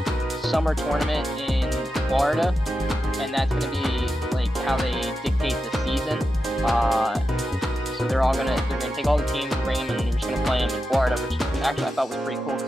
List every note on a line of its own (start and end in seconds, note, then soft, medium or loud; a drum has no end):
0.00 0.53 B4 medium
0.00 0.53 A#5 medium
0.00 0.53 D#6 medium
0.06 0.33 B2 medium
0.06 0.33 B3 medium
0.06 0.33 D#4 medium
0.06 0.33 F#4 medium
0.06 0.33 A#4 medium
0.06 0.33 B4 loud
0.06 kick loud
0.06 clap loud
0.06 closed hi-hat medium
0.06 tambourine medium
0.06 shaker soft
0.20 closed hi-hat soft
0.20 tambourine soft
0.20 shaker soft
0.30 open hi-hat loud
0.30 tambourine loud
0.30 shaker medium
0.44 0.57 A#2 medium
0.44 0.53 B3 medium
0.44 0.53 D#4 medium
0.44 0.53 F#4 medium
0.44 0.53 A#4 medium
0.44 0.53 B4 medium
0.44 closed hi-hat soft
0.44 tambourine soft
0.44 shaker soft
0.54 1.47 A#4 medium
0.54 1.47 G#5 medium
0.54 1.47 C6 medium
0.54 1.47 C#6 medium
0.54 kick loud
0.54 closed hi-hat medium
0.54 tambourine medium
0.54 shaker soft
0.67 0.80 A#1 medium
0.67 closed hi-hat soft
0.67 tambourine soft
0.67 shaker soft
0.77 1.04 A#2 medium
0.77 1.04 C#4 medium
0.77 1.04 F4 medium
0.77 1.04 G#4 medium
0.77 1.04 A#4 medium
0.77 1.04 C5 medium
0.77 open hi-hat loud
0.77 tambourine loud
0.77 shaker medium
0.91 1.04 A#1 medium
0.91 closed hi-hat soft
0.91 tambourine soft
0.91 shaker soft
1.01 kick loud
1.01 clap loud
1.01 closed hi-hat medium
1.01 tambourine medium
1.01 shaker soft
1.14 1.21 A#1 medium
1.14 1.30 A#2 medium
1.14 1.30 C#4 medium
1.14 1.30 F4 medium
1.14 1.30 G#4 medium
1.14 1.30 A#4 medium
1.14 1.30 C5 medium
1.14 closed hi-hat soft
1.14 tambourine soft
1.14 shaker soft
1.24 open hi-hat loud
1.24 tambourine loud
1.24 shaker medium
1.38 closed hi-hat soft
1.38 tambourine soft
1.38 shaker soft
1.48 1.77 C2 loud
1.48 2.42 C5 medium
1.48 2.42 A#5 medium
1.48 2.42 D#6 medium
1.48 kick loud
1.48 closed hi-hat medium
1.48 tambourine medium
1.48 shaker soft
1.62 1.77 C3 medium
1.62 1.77 C4 medium
1.62 1.77 D#4 medium
1.62 1.77 G4 medium
1.62 1.77 A#4 medium
1.62 1.77 D#5 loud
1.62 closed hi-hat soft
1.62 tambourine soft
1.62 shaker soft
1.72 open hi-hat loud
1.72 tambourine loud
1.72 shaker medium
1.85 closed hi-hat soft
1.85 tambourine soft
1.85 shaker soft
1.95 2.22 C3 medium
1.95 2.22 C4 medium
1.95 2.22 D#4 medium
1.95 2.22 G4 medium
1.95 2.22 A#4 medium
1.95 2.22 C5 loud
1.95 kick loud
1.95 clap loud
1.95 closed hi-hat medium
1.95 tambourine medium
1.95 shaker soft
2.09 2.22 C2 loud
2.09 closed hi-hat soft
2.09 tambourine soft
2.09 shaker soft
2.19 open hi-hat loud
2.19 tambourine loud
2.19 shaker medium
2.32 2.42 G#2 medium
2.32 2.39 A#2 medium
2.32 2.42 C4 medium
2.32 2.42 D#4 medium
2.32 2.42 G4 medium
2.32 2.42 A#4 medium
2.32 2.42 C5 medium
2.32 closed hi-hat soft
2.32 tambourine soft
2.32 shaker soft
2.43 3.36 G#4 medium
2.43 3.36 G5 medium
2.43 3.36 C6 medium
2.43 kick loud
2.43 closed hi-hat medium
2.43 tambourine medium
2.43 shaker soft
2.56 2.69 G#1 loud
2.56 closed hi-hat soft
2.56 tambourine soft
2.56 shaker soft
2.66 2.93 G#2 medium
2.66 2.92 C4 medium
2.66 2.93 D#4 medium
2.66 2.92 G4 medium
2.66 2.93 G#4 medium
2.66 2.92 C5 medium
2.66 open hi-hat loud
2.66 tambourine loud
2.66 shaker medium
2.80 2.93 G#1 medium
2.80 closed hi-hat soft
2.80 tambourine soft
2.80 shaker soft
2.89 kick loud
2.89 clap loud
2.89 closed hi-hat medium
2.89 tambourine medium
2.89 shaker soft
3.03 3.10 G#1 medium
3.03 3.19 G#2 medium
3.03 3.19 C4 medium
3.03 3.19 D#4 medium
3.03 3.19 G4 medium
3.03 3.19 G#4 medium
3.03 3.19 C5 medium
3.03 closed hi-hat soft
3.03 tambourine soft
3.03 shaker soft
3.14 open hi-hat loud
3.14 tambourine medium
3.14 shaker medium
3.27 closed hi-hat soft
3.27 tambourine soft
3.27 shaker soft
3.37 4.31 B4 medium
3.37 4.31 A#5 medium
3.37 4.31 D#6 medium
3.37 kick loud
3.37 closed hi-hat medium
3.37 tambourine medium
3.37 shaker soft
3.51 3.66 B2 medium
3.51 3.64 B2 loud
3.51 3.66 B3 medium
3.51 3.66 D#4 medium
3.51 3.66 F#4 medium
3.51 3.66 A#4 medium
3.51 3.66 B4 loud
3.51 closed hi-hat soft
3.51 tambourine soft
3.51 shaker soft
3.61 open hi-hat loud
3.61 tambourine medium
3.61 shaker medium
3.74 3.81 F#2 medium
3.74 closed hi-hat soft
3.74 tambourine soft
3.74 shaker soft
3.84 3.93 F#2 medium
3.84 4.11 B2 medium
3.84 4.11 B3 medium
3.84 4.11 D#4 medium
3.84 4.11 F#4 medium
3.84 4.11 A#4 medium
3.84 4.11 B4 loud
3.84 kick loud
3.84 clap loud
3.84 closed hi-hat medium
3.84 tambourine medium
3.84 shaker soft
3.98 4.25 D#2 loud
3.98 closed hi-hat soft
3.98 tambourine soft
3.98 shaker soft
4.08 open hi-hat loud
4.08 tambourine loud
4.08 shaker medium
4.22 4.31 B3 medium
4.22 4.31 D#4 medium
4.22 4.31 F#4 medium
4.22 4.31 A#4 medium
4.22 4.31 B4 medium
4.22 closed hi-hat soft
4.22 tambourine soft
4.22 shaker soft
4.32 5.25 A#4 medium
4.32 5.25 G#5 medium
4.32 5.25 C6 medium
4.32 5.25 C#6 medium
4.32 kick loud
4.32 closed hi-hat medium
4.32 tambourine medium
4.32 shaker soft
4.45 4.58 A#1 medium
4.45 closed hi-hat soft
4.45 tambourine soft
4.45 shaker soft
4.55 4.82 A#2 medium
4.55 4.82 C#4 medium
4.55 4.82 F4 medium
4.55 4.82 G#4 medium
4.55 4.82 A#4 medium
4.55 4.82 C5 loud
4.55 open hi-hat loud
4.55 tambourine loud
4.55 shaker medium
4.69 4.82 A#1 medium
4.69 closed hi-hat soft
4.69 tambourine soft
4.69 shaker soft
4.78 kick loud
4.78 clap loud
4.78 closed hi-hat medium
4.78 tambourine medium
4.78 shaker soft
4.92 4.99 A#1 medium
4.92 5.08 A#2 medium
4.92 5.08 C#4 medium
4.92 5.08 F4 medium
4.92 5.08 G#4 medium
4.92 5.08 A#4 medium
4.92 5.08 C5 medium
4.92 closed hi-hat soft
4.92 tambourine soft
4.92 shaker soft
5.02 open hi-hat loud
5.02 tambourine loud
5.02 shaker medium
5.16 closed hi-hat soft
5.16 tambourine soft
5.16 shaker soft
5.26 5.55 C2 loud
5.26 6.20 C5 medium
5.26 6.20 A#5 medium
5.26 6.20 D#6 medium
5.26 kick loud
5.26 closed hi-hat medium
5.26 tambourine soft
5.26 shaker soft
5.40 5.55 C3 medium
5.40 5.55 C4 medium
5.40 5.55 D#4 medium
5.40 5.55 G4 medium
5.40 5.55 A#4 medium
5.40 5.55 D#5 loud
5.40 closed hi-hat soft
5.40 tambourine soft
5.40 shaker soft
5.50 open hi-hat loud
5.50 tambourine medium
5.50 shaker medium
5.64 closed hi-hat soft
5.64 tambourine soft
5.64 shaker soft
5.73 6.00 C3 medium
5.73 6.00 C4 medium
5.73 6.00 D#4 medium
5.73 6.00 G4 medium
5.73 6.00 A#4 medium
5.73 6.00 C5 medium
5.73 kick loud
5.73 clap loud
5.73 closed hi-hat medium
5.73 tambourine medium
5.73 shaker soft
5.87 6.00 C2 loud
5.87 closed hi-hat soft
5.87 tambourine soft
5.87 shaker soft
5.97 open hi-hat loud
5.97 tambourine medium
5.97 shaker medium
6.10 6.19 G#2 medium
6.10 6.17 A#2 medium
6.10 6.19 C4 medium
6.10 6.20 D#4 medium
6.10 6.19 G4 medium
6.10 6.19 A#4 medium
6.10 6.20 C5 medium
6.10 closed hi-hat soft
6.10 tambourine soft
6.10 shaker soft
6.21 7.14 G#4 medium
6.21 7.14 G5 medium
6.21 7.14 C6 medium
6.21 kick loud
6.21 closed hi-hat medium
6.21 tambourine soft
6.21 shaker soft
6.34 6.47 G#1 medium
6.34 closed hi-hat soft
6.34 tambourine soft
6.34 shaker soft
6.44 6.71 G#2 medium
6.44 6.71 C4 medium
6.44 6.71 D#4 medium
6.44 6.71 G4 medium
6.44 6.71 G#4 medium
6.44 6.71 C5 loud
6.44 open hi-hat medium
6.44 tambourine medium
6.44 shaker medium
6.58 6.71 G#1 medium
6.58 closed hi-hat soft
6.58 tambourine soft
6.58 shaker soft
6.68 kick loud
6.68 clap loud
6.68 closed hi-hat medium
6.68 tambourine medium
6.68 shaker soft
6.82 6.88 G#1 medium
6.82 6.97 G#2 medium
6.82 6.97 C4 medium
6.82 6.97 D#4 medium
6.82 6.97 G4 medium
6.82 6.97 G#4 medium
6.82 6.97 C5 loud
6.82 closed hi-hat soft
6.82 tambourine soft
6.82 shaker soft
6.92 open hi-hat loud
6.92 tambourine medium
6.92 shaker medium
7.05 closed hi-hat soft
7.05 tambourine soft
7.05 shaker soft
7.15 8.09 B4 medium
7.15 8.09 A#5 medium
7.15 8.09 D#6 medium
7.15 kick loud
7.15 closed hi-hat medium
7.15 tambourine medium
7.15 shaker soft
7.29 7.44 B2 medium
7.29 7.42 B2 loud
7.29 7.44 B3 medium
7.29 7.44 D#4 medium
7.29 7.44 F#4 medium
7.29 7.44 A#4 medium
7.29 7.44 B4 loud
7.29 closed hi-hat soft
7.29 tambourine soft
7.29 shaker soft
7.39 open hi-hat loud
7.39 tambourine loud
7.39 shaker medium
7.52 7.58 F#2 loud
7.52 closed hi-hat soft
7.52 tambourine soft
7.52 shaker soft
7.62 7.89 B2 medium
7.62 7.89 B3 medium
7.62 7.89 D#4 medium
7.62 7.89 F#4 medium
7.62 7.89 A#4 medium
7.62 7.89 B4 loud
7.62 kick loud
7.62 clap loud
7.62 closed hi-hat medium
7.62 tambourine medium
7.62 shaker soft
7.76 closed hi-hat soft
7.76 shaker soft
7.86 open hi-hat loud
7.86 tambourine loud
7.86 shaker medium
8.00 8.13 A#2 medium
8.00 8.08 B3 medium
8.00 8.08 D#4 medium
8.00 8.08 F#4 medium
8.00 8.08 A#4 medium
8.00 8.08 B4 medium
8.00 closed hi-hat soft
8.00 tambourine soft
8.00 shaker soft
8.10 9.03 A#4 medium
8.10 9.03 G#5 medium
8.10 9.03 C6 medium
8.10 9.03 C#6 medium
8.10 kick loud
8.10 closed hi-hat medium
8.10 tambourine soft
8.10 shaker soft
8.23 8.36 A#1 medium
8.23 closed hi-hat soft
8.23 tambourine soft
8.23 shaker soft
8.33 8.59 A#2 medium
8.33 8.59 C#4 medium
8.33 8.59 F4 medium
8.33 8.59 G#4 medium
8.33 8.59 A#4 medium
8.33 8.59 C5 loud
8.33 open hi-hat loud
8.33 tambourine medium
8.33 shaker medium
8.47 8.60 A#1 medium
8.47 closed hi-hat soft
8.47 tambourine soft
8.47 shaker soft
8.57 kick loud
8.57 clap loud
8.57 closed hi-hat medium
8.57 tambourine medium
8.57 shaker soft
8.70 8.77 A#1 medium
8.70 8.86 A#2 medium
8.70 8.85 C#4 medium
8.70 8.85 F4 medium
8.70 8.85 G#4 medium
8.70 8.86 A#4 medium
8.70 8.85 C5 loud
8.70 closed hi-hat soft
8.70 tambourine soft
8.70 shaker soft
8.80 open hi-hat loud
8.80 tambourine loud
8.80 shaker medium
8.94 closed hi-hat soft
8.94 tambourine soft
8.94 shaker soft
9.04 9.33 C2 loud
9.04 9.98 C5 medium
9.04 9.98 A#5 medium
9.04 9.98 D#6 medium
9.04 kick loud
9.04 closed hi-hat medium
9.04 tambourine soft
9.04 shaker soft
9.18 9.33 C3 medium
9.18 9.33 C4 medium
9.18 9.33 D#4 medium
9.18 9.33 G4 medium
9.18 9.33 A#4 medium
9.18 9.33 D#5 loud
9.18 closed hi-hat soft
9.18 tambourine soft
9.18 shaker soft
9.27 open hi-hat loud
9.27 tambourine loud
9.27 shaker medium
9.41 closed hi-hat soft
9.41 tambourine soft
9.41 shaker soft
9.51 9.78 C3 medium
9.51 9.78 C4 medium
9.51 9.78 D#4 medium
9.51 9.78 G4 medium
9.51 9.78 A#4 medium
9.51 9.78 C5 loud
9.51 kick loud
9.51 clap loud
9.51 closed hi-hat medium
9.51 tambourine medium
9.51 shaker soft
9.65 9.78 C2 loud
9.65 closed hi-hat soft
9.65 tambourine soft
9.65 shaker soft
9.75 open hi-hat loud
9.75 tambourine medium
9.75 shaker medium
9.89 9.97 G#2 medium
9.89 9.95 A#2 medium
9.89 9.97 C4 medium
9.89 9.97 D#4 medium
9.89 9.97 G4 medium
9.89 9.97 A#4 medium
9.89 9.97 C5 medium
9.89 closed hi-hat soft
9.89 tambourine soft
9.89 shaker soft
9.99 10.92 G#4 medium
9.99 10.92 G5 medium
9.99 10.92 C6 medium
9.99 kick loud
9.99 closed hi-hat medium
9.99 tambourine medium
9.99 shaker soft
10.12 10.25 G#1 medium
10.12 closed hi-hat soft
10.12 tambourine soft
10.12 shaker soft
10.22 10.48 G#2 medium
10.22 10.48 C4 medium
10.22 10.48 D#4 medium
10.22 10.48 G4 medium
10.22 10.48 G#4 medium
10.22 10.48 C5 medium
10.22 open hi-hat loud
10.22 tambourine medium
10.22 shaker medium
10.36 10.49 G#1 medium
10.36 closed hi-hat soft
10.36 tambourine soft
10.36 shaker soft
10.46 kick loud
10.46 clap loud
10.46 closed hi-hat medium
10.46 tambourine medium
10.46 shaker soft
10.59 10.66 G#1 medium
10.59 10.74 G#2 medium
10.59 10.74 C4 medium
10.59 10.74 D#4 medium
10.59 10.74 G4 medium
10.59 10.74 G#4 medium
10.59 10.74 C5 loud
10.59 closed hi-hat soft
10.59 tambourine soft
10.59 shaker soft
10.69 open hi-hat loud
10.69 tambourine medium
10.69 shaker medium
10.83 closed hi-hat soft
10.83 tambourine soft
10.83 shaker soft
10.93 11.40 B4 medium
10.93 11.40 A#5 medium
10.93 11.40 D#6 medium
10.93 kick loud
10.93 clap medium
10.93 closed hi-hat medium
10.93 tambourine medium
10.93 shaker soft
11.07 11.22 B2 loud
11.07 11.22 B3 medium
11.07 11.22 D#4 medium
11.07 11.22 F#4 medium
11.07 11.22 A#4 medium
11.07 11.22 B4 loud
11.07 closed hi-hat soft
11.07 tambourine soft
11.07 shaker soft
11.16 open hi-hat loud
11.16 tambourine medium
11.16 shaker medium
11.30 11.58 D#2 medium
11.30 closed hi-hat soft
11.30 tambourine soft
11.30 shaker soft
11.40 11.67 D#3 medium
11.40 11.67 C#4 medium
11.40 11.67 D#4 medium
11.40 11.67 G4 medium
11.40 11.67 A#4 medium
11.40 11.67 C#5 loud
11.40 11.87 D#5 medium
11.40 11.87 C#6 medium
11.40 11.87 G6 medium
11.40 kick loud
11.40 snare medium
11.40 clap loud
11.40 closed hi-hat medium
11.40 tambourine medium
11.40 shaker soft
11.54 snare medium
11.54 closed hi-hat soft
11.54 tambourine soft
11.54 shaker soft
11.64 open hi-hat medium
11.64 tambourine medium
11.64 shaker medium
11.78 11.86 A#2 medium
11.78 11.84 C3 loud
11.78 11.86 C#4 medium
11.78 11.86 D#4 medium
11.78 11.86 G4 medium
11.78 11.86 A#4 medium
11.78 11.86 C#5 medium
11.78 snare medium
11.78 closed hi-hat soft
11.78 tambourine soft
11.78 shaker soft
11.88 12.67 A#3 medium
11.88 12.67 G#4 medium
11.88 12.67 C#5 medium
11.88 12.67 C6 medium
11.88 crash medium
11.88 shaker soft
12.01 shaker soft
12.11 12.37 A#2 medium
12.11 12.37 C#4 medium
12.11 12.37 F4 medium
12.11 12.37 G#4 medium
12.11 12.37 A#4 medium
12.11 12.37 C5 medium
12.11 shaker medium
12.25 shaker soft
12.35 shaker soft
12.48 12.64 A#2 medium
12.48 12.63 C#4 medium
12.48 12.64 F4 medium
12.48 12.64 G#4 medium
12.48 12.64 A#4 medium
12.48 12.64 C5 medium
12.48 shaker soft
12.59 shaker medium